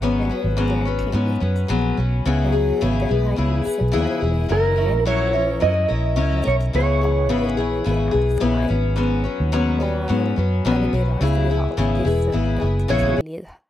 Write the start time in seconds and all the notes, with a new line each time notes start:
Already playing: G#1
0.02 G#2 F#3 B3 C#4
0.29 F#3 B3 C#4
0.44 G#1
0.57 G#2 F#3 B3 C#4
0.85 F#3 B3 C#4
1.12 G#2 F#3 B3 C#4
1.40 F#2 F#3 B3 C#4
1.68 A#1 G#2 F#3 B3 C#4
1.97 B1 F#3 B3 C#4
2.25 C#2 C#3 B3 E4 G#4
2.52 B3 E4 G#4
2.81 G#1 C#3 B3 E4 G#4
3.09 B1 B3 E4 G#4
3.36 C#2 C#3 B3 E4 G#4
3.65 B3 E4 G#4
3.81 B1
3.92 D#2 C#3 B3 E4 G#4
4.21 E1 B3 E4 G#4
4.48 F#1 F#3 C#4 E4 A#4
4.76 C#4 E4 A#4
4.93 A#1
5.05 F#3 C#4 E4 A#4 C#5
5.33 C#4 E4 A#4
5.60 F#2 F#3 C#4 E4 A#4 D#5
5.89 A#1 C#4 E4 A#4
6.16 C#2 F#3 C#4 E4 A#4
6.44 B1 C#4 E4 A#4
6.48 C#5
6.73 C#2 C#3 B3 E4 G#4 C#5
7.01 B3 E4 G#4
7.29 G#1 C#3 B3 E4 G#4
7.57 A#1 B3 E4 G#4
7.84 G#1 C#3 B3 E4 G#4
8.11 B1 B3 E4 G#4
8.40 A#1 C#3 B3 E4 G#4
8.69 G#1 F#3 B3 C#4
8.96 G#2 F#3 B3 C#4
9.24 F#3 B3 C#4
9.40 D#2
9.52 G#2 F#3 B3 C#4
9.80 F#3 B3 C#4
10.08 G#2 F#3 B3 C#4
10.36 F#2 F#3 B3 C#4
10.65 A#1 G#2 F#3 B3 C#4
10.93 B1 F#3 B3 C#4
11.21 C#2 C#3 B3 E4 G#4
11.50 B3 E4 G#4
11.77 G#1 C#3 B3 E4 G#4
12.05 E1 B3 E4 G#4
12.32 G#1 C#3 B3 E4 G#4
12.60 F#1 B3 E4 G#4
12.88 A#1 C#3 B3 E4 G#4 C#5
13.17 G#4